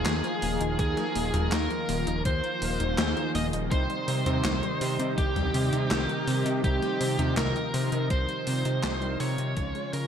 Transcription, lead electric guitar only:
Already playing: G#4
0.79 G#4
1.52 A#4
2.26 C5
3.35 D#5
3.71 C5
5.18 G4
6.64 G4
7.37 A#4
8.11 C5
9.20 C#5
9.94 A#4

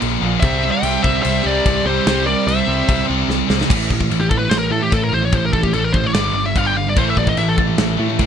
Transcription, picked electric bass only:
0.02 A#1
0.22 A#1
0.42 C2
0.83 C2
1.05 C2
1.25 C2
1.45 C2
1.66 C2
1.85 C2
2.07 C2
2.47 C2
2.68 C2
2.89 C2
3.10 C2
3.28 C2
3.50 C2
3.69 A1
3.90 A1
4.11 A1
4.51 A1
4.71 A2
4.92 A2
5.12 A1
5.33 A1
5.53 A1
5.74 A1
5.93 A1
6.14 G1
6.33 G1
6.56 G1
6.96 A1
7.17 A1
7.37 A1
7.78 A1
7.99 A2
8.19 A2

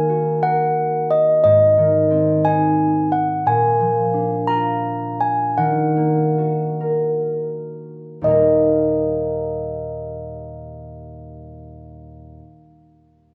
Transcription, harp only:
Already playing: D#3 A#3 D#4 D#5 F#5
0.09 F#4
0.43 A#4
1.44 G#2
1.78 D#3
2.11 C4
2.46 D#4
3.46 A#2
3.80 F3
4.13 D4
4.49 F4
5.57 D#3
5.96 A#3
6.38 F#4
6.80 A#4
8.21 D#2 A#2 G3
8.27 A#3 D#4 A#4

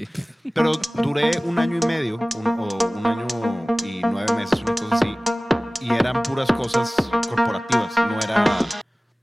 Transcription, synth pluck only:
0.59 A#3
0.98 A#3
1.23 A#3
1.57 A#3
1.82 A#3
2.21 A#3
2.46 A#3
2.80 A#3
3.05 A#3
3.44 A#3
3.69 A#3
4.03 A#3
4.28 A#3
4.67 A#3
4.92 A#3
5.26 A#3
5.51 A#3
5.90 A#3
6.15 A#3
6.49 A#3
6.74 A#3
7.13 A#3
7.37 A#3
7.72 A#3
7.97 A#3
8.36 G#3
8.46 A#3

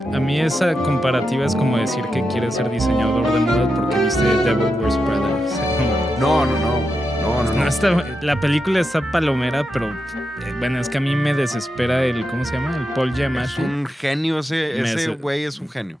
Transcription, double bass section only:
0.05 F2
0.75 F2
1.44 F#2
2.11 F#2
2.79 C2
3.47 C2
4.15 C#2
4.83 C#2
5.52 D2
6.21 D#2
6.91 D2
8.32 G1
9.01 D2
9.70 A#1
10.39 A#1
11.07 A#1
11.76 F1
12.45 D2
13.12 D2

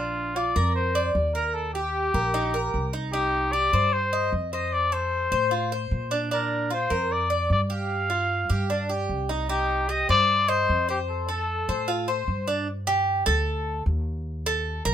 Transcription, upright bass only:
Already playing: A#1
0.56 F2
1.15 D#2
2.14 A#1
2.74 C2
3.73 G2
4.33 F2
5.32 A2
5.91 A#2
6.91 F2
7.50 G2
8.50 G2
9.09 C2
10.09 G2
10.69 F2
11.69 A2
12.28 G2
13.27 D2
13.86 D#2
14.85 A#1

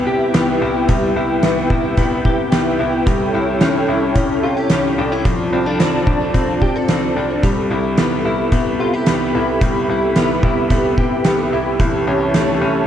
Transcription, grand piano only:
0.07 C3
0.34 C2
0.62 C2
0.89 C2
1.16 C2
1.44 C2
1.70 C2
1.98 C2
2.25 C3
2.52 C2
2.80 C2
3.07 C2
3.35 C2
3.61 C2
3.88 C2
4.16 C2
4.43 C3
4.71 C2
4.98 C2
5.25 C2
5.53 C2
5.79 C2
6.07 C2
6.34 C2
6.62 C3
6.89 C2
7.16 C2
7.43 C2
7.71 C2
7.98 C2
8.25 C2
8.52 C2
8.79 C3
9.07 C2
9.35 C2
9.61 C2
9.89 C2
10.16 C2
10.43 C2
10.71 C2
10.98 C3
11.25 C2
11.53 C2
11.80 C2
12.07 C2
12.34 C2
12.61 C2

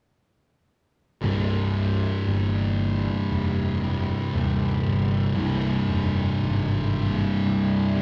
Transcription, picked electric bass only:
1.22 C1
2.27 G1
3.31 F1
4.34 D#1
4.86 G1
5.38 C1
5.89 F1
6.42 G#1
7.46 C2

